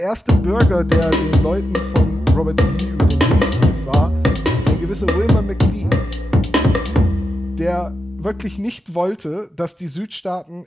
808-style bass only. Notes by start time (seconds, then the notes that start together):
0.29 C2
0.60 C2
0.92 C2
1.33 C2
1.96 C2
2.17 D2
2.27 C2
2.58 C2
3.00 D#2
3.21 C3
3.31 C2
3.52 C3
3.62 G#1
3.94 D#2
4.25 G#1
4.46 C3
4.56 G#1
4.67 G#1
4.98 D#2
5.29 A#1
5.60 A#1
5.81 A#2
5.92 A#1
6.33 A#1
6.54 D2
6.65 A#1
6.85 D2
6.96 C2